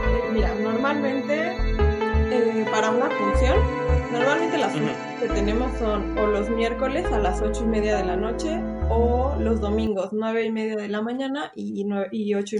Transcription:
Already playing: ambient pad A3 C4 A4 E5
0.03 fm bass A1, synth keys B4
0.38 fm bass A1
1.59 fm bass E1
1.79 fm bass D2, ambient pad C4 D4 E5 F#5, synth keys G#4
2.01 synth keys A4
2.14 fm bass D2
2.67 synth keys B4
3.10 synth keys C5
3.34 fm bass C2
3.55 fm bass D2, synth keys B4
3.89 fm bass D2
4.20 synth keys A4
5.30 fm bass A1, ambient pad A3 E4 C5 E5, synth keys E4
6.17 synth keys C5
7.04 fm bass A1, synth keys G#4
7.92 synth keys F#4
8.81 fm bass D2, ambient pad D4 C5 F#5

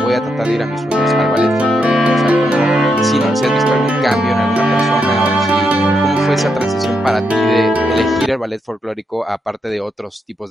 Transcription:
Already playing: cello A2, viola C4, qanun D4 A4, clarinet A4
0.00 qanun C4
0.22 cello D3
0.45 qanun F4
0.69 clarinet D4
0.91 cello D3, qanun A3, clarinet C4, viola C4
1.37 cello A2, clarinet C4, qanun F4
1.60 qanun C4, clarinet C4
1.82 cello D3, clarinet A#3, qanun F4
2.06 qanun C4
2.28 clarinet A3, qanun F4
2.51 cello D3, clarinet G3, qanun D4
2.75 clarinet A3
2.97 cello A2, qanun A4
3.20 clarinet G3, qanun C4
3.43 cello D3, clarinet A3, qanun A4
3.66 qanun C4
3.88 clarinet C4, qanun A4
4.11 cello G2, qanun A#3, clarinet A#3, viola D4
4.35 clarinet A#3
4.56 cello D3, clarinet A#3, qanun G4
4.79 qanun D4
5.02 cello G2, clarinet A3, qanun G4
5.26 qanun D4
5.48 clarinet G3, qanun G4
5.71 cello G2, clarinet F3, qanun D4
5.95 clarinet G3
6.16 cello D3, qanun G4
6.38 clarinet F3, qanun A#3
6.61 cello G2, clarinet G3, qanun G4
6.84 qanun A#3
7.07 qanun G4
7.29 cello A2, qanun A3, clarinet E4, viola E4
7.75 cello E2, clarinet E4, qanun G4
7.97 qanun C4
8.21 cello A2, clarinet D4, qanun G4

